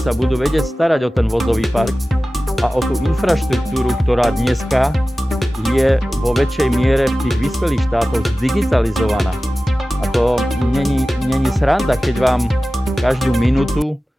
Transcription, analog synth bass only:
0.00 C2
0.46 G1
1.40 C2
1.87 C2
2.35 G1
2.82 C2
3.29 C2
3.76 C2
4.24 G1
4.71 C2
5.18 C2
5.65 C2
6.13 G1
6.60 C2
7.07 C2
7.54 C2
8.02 C2
8.49 C2
8.96 C2
9.43 C2
9.91 G1
10.38 C2
10.85 C2
11.32 C2
11.80 G1
12.27 C2
12.74 C2
13.21 C2
13.68 G1

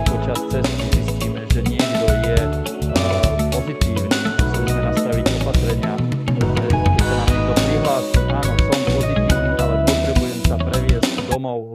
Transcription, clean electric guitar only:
0.06 A3
0.22 muted clean electric guitar stroke
0.36 E4
0.80 C#4
0.93 muted clean electric guitar stroke
1.08 B3
1.22 C#4
1.37 muted clean electric guitar stroke
1.66 B3
1.95 A3
2.08 muted clean electric guitar stroke
2.24 B3
2.37 D4
2.53 muted clean electric guitar stroke
2.66 C#4
3.11 B3
3.24 muted clean electric guitar stroke
3.39 A3
3.52 C#4
3.68 muted clean electric guitar stroke
3.97 B3
4.25 A3
4.39 muted clean electric guitar stroke
4.54 B3
4.67 B3
4.83 muted clean electric guitar stroke
4.97 A3
5.41 C#4
5.54 muted clean electric guitar stroke
5.70 B3
5.83 A3
5.99 muted clean electric guitar stroke
6.28 C#4
6.57 B3
6.70 muted clean electric guitar stroke
6.86 B3
6.99 G#3
7.14 muted clean electric guitar stroke
7.27 B3
7.85 B3
8.14 muted clean electric guitar stroke
8.30 C#4
8.43 D#4
8.87 B3
9.01 muted clean electric guitar stroke
9.16 G#3
9.30 C#4
9.46 muted clean electric guitar stroke
9.59 B3
10.16 B3
10.45 muted clean electric guitar stroke
10.60 C#4
10.74 E4
11.18 B3
11.31 muted clean electric guitar stroke

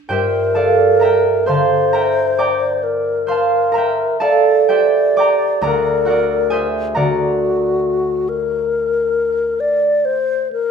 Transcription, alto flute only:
0.10 A#4
1.47 C5
2.83 A#4
4.23 D5
5.65 A#4
6.96 F#4
8.29 A#4
9.60 D5
10.05 C5
10.53 A#4

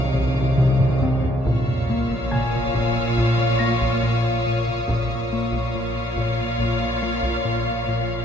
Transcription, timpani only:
0.04 C3
0.11 C3
0.19 C3
0.27 C3
0.34 C3
0.42 C3
0.50 C3
0.58 C3
0.65 C3
0.72 C3
0.80 C3
0.88 C3
0.96 C3
1.04 C3
1.12 C3
1.19 C3
1.27 C3
1.34 C3

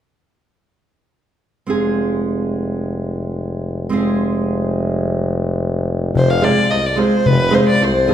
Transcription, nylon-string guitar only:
1.67 G#3 C4 F4 G#4
3.89 G#3 C4 F4 G#4
6.41 G#3 C4 F4 G#4
6.96 G#3 C4 F4 G#4
7.50 G#3 C4 F4 G#4
8.07 G#3 C4 F4 G#4

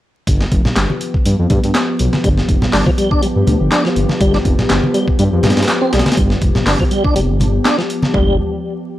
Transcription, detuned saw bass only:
0.27 G1
0.52 F1
0.76 G1
1.26 G2
1.39 F2
1.50 G2
1.64 G2
2.00 B1
2.24 G1
2.49 F1
2.62 G1
2.73 G1
3.36 G2
3.47 D2
3.60 G1
3.96 G1
4.21 G1
4.45 F1
4.70 G1
5.19 G2
5.32 F2
5.44 G2
5.57 G2
5.93 B1
6.17 G1
6.42 F1
6.55 G1
6.66 G1
7.16 F1
7.29 G1
8.14 G1

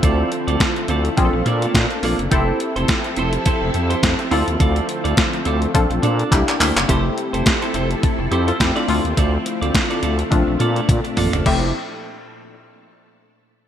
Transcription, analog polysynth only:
Already playing: C4 E4 F4 A4
1.17 C4 D4 F4 G#4
1.25 A4
2.31 C4 E4 G4 A4
4.31 C4 E4 F4 A4
5.74 C4 D4 F4 A4
6.31 A#3 D4 E4 G4
6.88 A3 C4 E4 G4
8.32 E4 G4
8.47 F4 A4
8.60 E4 G4
8.76 D4 F4
8.88 A3 C4 E4 F4
10.31 A3 C4 D4 F4
11.46 A3 C4 E4 G4

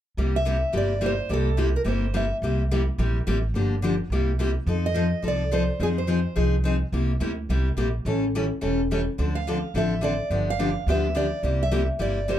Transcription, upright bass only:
0.17 C2
0.74 G1
1.30 C2
1.85 G1
2.42 C2
2.98 A#1
3.27 A1
3.54 G1
4.10 C2
4.67 F2
5.23 C2
5.80 F2
6.37 C2
6.92 C2
7.20 D2
7.49 C2
7.77 A#1
8.05 A1
8.63 E1
9.19 D2
9.74 A1
10.30 G1
10.87 D2
11.43 C2
11.99 G1

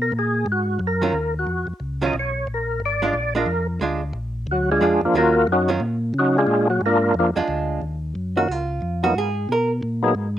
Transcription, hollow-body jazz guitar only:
1.02 D#3 F#3 C#4 F4
2.02 D#3 F#3 C#4 F4
3.02 G#3 D4 F4
3.35 G#3 D4 F4
3.81 G#3 D4 F4
4.81 G#3 D4 F4
5.15 D#3 F#3 C#4 F4
5.68 D#3 F#3 C#4 F4
7.36 G#3 D4 F4
8.37 F#4
8.51 F4
9.04 F#4
9.18 G#4
9.52 A#4

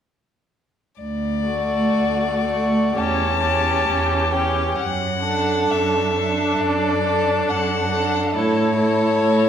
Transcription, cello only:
1.01 D2
1.97 D2
2.98 E2
3.89 E2
4.80 F#2
5.72 F#2
6.60 F#2
7.48 F#2
8.35 A2
9.23 A2

